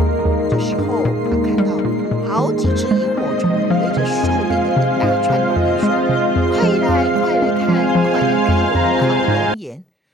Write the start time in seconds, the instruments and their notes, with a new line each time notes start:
Already playing: analog synth pad G#3 A#3 D#4 A#4 D#5, synth texture C6
0.00 synth arpeggio sound D#2
0.25 synth arpeggio sound D#2
0.52 synth arpeggio sound A#2
0.78 synth arpeggio sound G2
1.05 synth arpeggio sound A#2
1.32 synth arpeggio sound D#2
1.58 synth arpeggio sound G3
1.85 synth arpeggio sound A#2
2.11 synth arpeggio sound A#2
2.38 synth arpeggio sound D#3
2.64 synth arpeggio sound F2, analog synth pad G#3, soft synth lead C5, synth texture C5
2.91 synth arpeggio sound G#3, analog synth pad C5
3.05 analog synth pad C4
3.17 synth arpeggio sound C4, soft synth lead D#5
3.44 synth arpeggio sound F3
3.50 analog synth pad F4
3.70 synth arpeggio sound F3, soft synth lead F5
3.97 synth arpeggio sound C3, soft synth lead G#5
4.24 synth arpeggio sound F2
4.30 analog synth pad F5
4.50 synth arpeggio sound F2, soft synth lead F5
4.77 synth arpeggio sound C3
5.03 synth arpeggio sound G#2, soft synth lead F5
5.30 synth arpeggio sound C3
5.56 synth arpeggio sound F2, soft synth lead D#5
5.83 synth arpeggio sound G#3
6.09 synth arpeggio sound C3
6.36 synth arpeggio sound F2
6.62 synth arpeggio sound F3
6.89 synth arpeggio sound F2, soft synth lead F5
7.16 synth arpeggio sound G#3
7.23 analog synth pad F5
7.42 synth arpeggio sound C4
7.69 synth arpeggio sound F3, soft synth lead G#5
7.95 synth arpeggio sound F3
8.22 synth arpeggio sound C3
8.48 synth arpeggio sound F2
8.75 synth arpeggio sound F2, soft synth lead A#5
9.01 synth arpeggio sound C3, soft synth lead G#5
9.28 synth arpeggio sound G#2